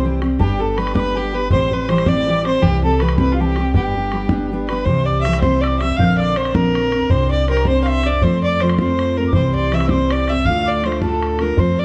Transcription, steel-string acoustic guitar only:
0.04 E3 G3 C4 G4
0.22 G3 C4 G4
0.40 G3 B3 D4 G4
0.59 B3 D4 G4
0.78 G3 B3 D4 G4
0.96 G3 B3 D4 G4
1.16 G3 B3 D4 G4
1.33 B3 D4 G4
1.51 A2 E3 G3 C4 G4
1.71 G3 C4 G4
1.88 E3 G3 C4 G4
2.06 A2 E3 G3 C4 G4
2.27 E3 G3 C4 G4
2.44 G3 C4 G4
2.61 C3 E3 G3 C4 G4
2.83 G3 C4 G4
3.01 E3 G3 C4 G4
3.18 C3 E3 G3 C4 G4
3.39 E3 G3 C4 G4
3.58 G3 C4 G4
3.75 G3 B3 D4 G4
3.95 B3 D4 G4
4.13 G3 B3 D4 G4
4.31 G3 B3 D4 G4
4.52 G3 B3 D4 G4
4.70 B3 D4 G4
4.87 C3 E3 G3 C4 G4
5.26 E3 G3 C4 G4
5.43 C3 E3 G3 C4 G4
5.81 G3 C4 G4
5.98 A#2 D3 F3 C4 D4 A#4
6.37 D3 C4 D4 A#4
6.54 A#2 D3 F3 C4 D4 A#4
6.93 D3 C4 D4 A#4
7.11 C4 D4 G4 C5
7.49 C4 D4 G4 C5
7.67 C4 D4 G4 C5
8.04 D4 G4 C5
8.22 F3 A3 C4 F4
8.61 F3 A3 C4 F4
8.80 F3 A3 C4 F4
9.18 A3 C4 F4
9.34 C3 E3 G3 C4 G4
9.72 E3 G3 C4 G4
9.91 C3 E3 G3 C4 G4
10.30 G3 C4 G4
10.48 D2 A2 D3 A3 D4 F4
10.84 D3 A3 D4 F4
11.03 D2 A2 D3 A3 D4 F4
11.40 D3 A3 D4 F4
11.58 F3 A3 C4 F4

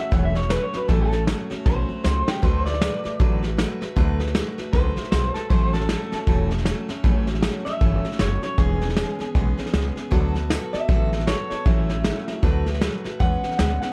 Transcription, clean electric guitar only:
0.00 E5
0.13 F#5
0.25 E5
0.37 C#5
0.49 B4
0.63 C#5
0.76 B4
0.88 A4
1.01 A4
1.66 C5
2.04 C5
2.28 G4
2.43 C5
2.66 D5
4.73 C5
5.12 C5
5.34 A4
5.50 C5
5.73 A4
7.65 E5
8.20 C#5
8.43 C#5
8.58 G#4
10.73 E5
11.27 C#5
11.50 C#5
11.66 E4
13.20 F#5
13.58 F#5
13.82 F#5

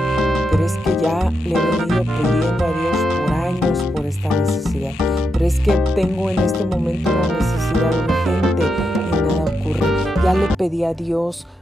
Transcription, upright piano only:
0.17 D#4 G4 C5
0.86 D#4 G4 C5
1.54 D#4 G4 A#4
2.23 D#4 G4 A#4
2.92 C4 F4 A4
3.62 C4 F4 G4
4.30 D4 G4 A#4
4.99 D4 G4 A#4
5.69 D#4 G4 C5
6.37 D#4 G4 C5
7.05 D#4 G4 A#4
7.74 D#4 G4 A#4
8.42 C4 F4 A4
9.12 D4 G4 A#4
9.81 D4 G4 A#4
10.49 D4 G4 C5

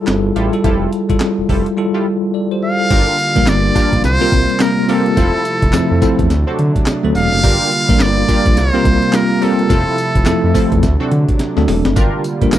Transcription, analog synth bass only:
0.08 G1
0.36 A1
0.64 F1
1.10 F1
1.38 F1
1.49 F1
2.91 G1
3.36 A#1
3.48 G1
3.93 A#1
4.04 C2
4.21 C2
4.32 C2
5.17 F1
5.63 F1
5.74 F2
5.91 F2
6.19 E2
6.31 D2
6.59 D3
7.04 D2
7.16 E1
7.33 F#1
7.44 G1
7.89 A#1
8.00 G1
8.46 A#1
8.57 C2
8.74 C2
8.85 C2
9.70 F1
10.15 F1
10.27 F2
10.44 F2
10.72 E2
10.83 D2
11.12 D3
11.57 D2
11.68 E1
11.85 F#1
11.96 G1
12.42 A#1
12.53 G1

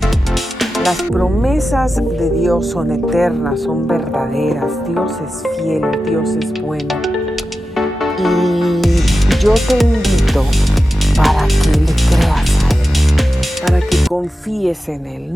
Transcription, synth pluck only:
0.99 F4
1.58 C5
2.06 A#4
2.20 A#4
2.30 G4
3.51 G4
3.65 G4
5.45 C5
5.93 A4
6.07 A4
7.04 F#4
7.14 A4
7.28 A4
9.32 C5
9.80 A#4
9.94 A#4
10.05 G4
11.26 G4
11.39 G4
13.19 C5
13.67 A4
13.81 A4

